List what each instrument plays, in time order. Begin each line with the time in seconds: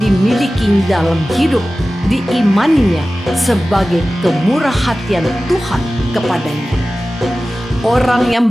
Already playing: fingered electric bass C3, distorted electric guitar G3 C4
0.06 kick, open hi-hat
0.29 distorted electric guitar C3 G3 C4, snare, open hi-hat
0.55 fingered electric bass F2, distorted electric guitar F2 C3 F3, kick, open hi-hat
0.79 distorted electric guitar F2 C3 F3, open hi-hat
1.04 open hi-hat
1.28 distorted electric guitar F2 C3 F3, fingered electric bass F2, snare, open hi-hat
1.53 distorted electric guitar C3 F3, open hi-hat
1.78 fingered electric bass F3, kick, open hi-hat
2.03 kick, open hi-hat
2.27 distorted electric guitar F2 C3 F3, snare, open hi-hat
2.52 distorted electric guitar C3 F3, open hi-hat
2.76 distorted electric guitar F2 C3 F3, fingered electric bass F2, kick, open hi-hat
3.01 open hi-hat
3.26 fingered electric bass F2, distorted electric guitar F2 C3 F3, snare, open hi-hat
3.51 distorted electric guitar C3 F3, open hi-hat
3.75 fingered electric bass F3, kick, open hi-hat
4.00 kick, open hi-hat
4.24 distorted electric guitar F2 C3 F3, snare, open hi-hat
4.49 distorted electric guitar C3 F3, open hi-hat
4.74 fingered electric bass A#1, distorted electric guitar A#2 F3 A#3, kick, open hi-hat
4.99 open hi-hat
5.23 fingered electric bass A#1, distorted electric guitar A#2 F3 A#3, snare, open hi-hat
5.48 distorted electric guitar F3 A#3, open hi-hat
5.73 fingered electric bass A#2, kick, open hi-hat
5.98 kick, open hi-hat
6.22 distorted electric guitar A#2 F3 A#3, snare, open hi-hat
6.46 distorted electric guitar F3 A#3, open hi-hat
6.71 fingered electric bass A#1, distorted electric guitar A#2 F3 A#3, kick, open hi-hat
6.96 open hi-hat
7.20 fingered electric bass A#1, distorted electric guitar A#2 F3 A#3, snare, open hi-hat
7.45 distorted electric guitar F3 A#3, open hi-hat
7.70 fingered electric bass A#2, kick, open hi-hat
7.95 kick, open hi-hat
8.19 fingered electric bass A#1, distorted electric guitar A#2 F3 A#3, snare, open hi-hat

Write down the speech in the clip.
dimiliki dalam hidup diimaninya sebagai kemurah hatian Tuhan kepadanya. Orang yang